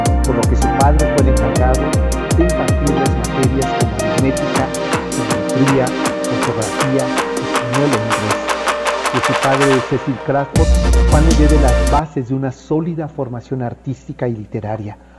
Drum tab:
CC |----------------|----------------|----------------|----------------|
HH |x-x-x-x-x-x-x-x-|x-x-x-x-x-x-x-x-|x-x-x-x-x-x-x-x-|x-x-x-o-x-x-x-x-|
CP |----------------|----------------|----------------|x---x---x---x---|
SD |----------------|----------------|----------------|----------------|
BD |o---o---o---o---|o---o---o---o---|o---o---o---o---|o---o---o---o---|

CC |----------------|----------------|----------------|x---------------|
HH |x-x-x-o-x-x-x-x-|x-x-x-o-x-x-x-x-|x-x-x-o---------|x-x-x-o-x-x-x-x-|
CP |x---x---x---x---|x-x-x-x-x-x-x-x-|xxxxxxxx--------|----------------|
SD |----------------|----------------|----------------|--------o-------|
BD |o---o---o---o---|o---o---o---o---|o---o-----------|o---------------|